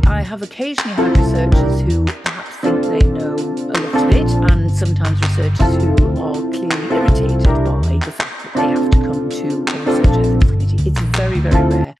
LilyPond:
<<
  \new Staff \with { instrumentName = "Synth keys" } { \time 4/4 \key d \minor \tempo 4 = 81 r4 r16 <c' e' f' a'>8. <d' e' g' bes'>16 r4 r16 <c' d' f' a'>8~ | <c' d' f' a'>4~ <c' d' f' a'>16 <c' d' f' a'>8. r4. <c' e' f' a'>8~ | <c' e' f' a'>4~ <c' e' f' a'>16 <c' e' f' a'>8. <d' e' g' bes'>16 r4 r16 <c' d' f' a'>8~ | <c' d' f' a'>4~ <c' d' f' a'>16 <c' d' f' a'>8. r4. <c' e' f' a'>8 | }
  \new Staff \with { instrumentName = "Fingered electric bass" } { \clef bass \time 4/4 \key d \minor d,16 r4 r16 c,4 e,16 r4 r16 | r4. bes,,8 g,,4. f,,8 | d,16 r4 r16 c,4 e,16 r4 r16 | r4. bes,,8 g,,8 d,16 bes,,8 d,8. | }
  \new DrumStaff \with { instrumentName = "Drums" } \drummode { \time 4/4 <hh bd>16 hh16 hh16 hh16 <hc hh>16 hh16 <hh bd>16 hh16 <hh bd>16 hh16 hh16 <hc hh>16 <hc hh>16 hh16 hh16 hh16 | <hh bd>16 hh16 hh16 hh16 <hc hh>16 hh16 <hh bd>16 hh16 <hh bd>16 hh16 hh16 <hc hh>16 <hc hh>16 hh16 <hh bd>16 hh16 | <hh bd>16 hh16 hh16 hh16 <hc hh>16 hh16 <hh bd>16 hh16 <hh bd>16 hh16 hh16 <hc hh>16 <hc hh>16 hh16 hh16 hh16 | <hh bd>16 hh16 hh16 hh16 <hc hh>16 hh16 <hh bd>16 hh16 <hh bd>16 hh16 hh16 <hc hh>16 <hc hh>16 hh16 <hh bd>16 hh16 | }
>>